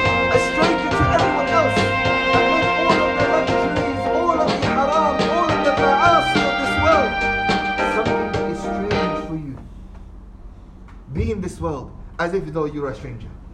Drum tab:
CC |----------------|----------------|----------------|--------------x-|
HH |x-x-x-x-x-x-x-x-|x-x-x-x-x-x-----|x-x-x-xxx-x-x-x-|x-x-x-xxx-x-----|
SD |---ooo------o---|----o----------o|----o-------o---|----oo----------|
BD |o-o---o-o-----o-|o-o---o-o-o-----|o-----o-o-o-----|--------o-o---o-|

CC |----------------|
HH |----------------|
SD |----------------|
BD |----------------|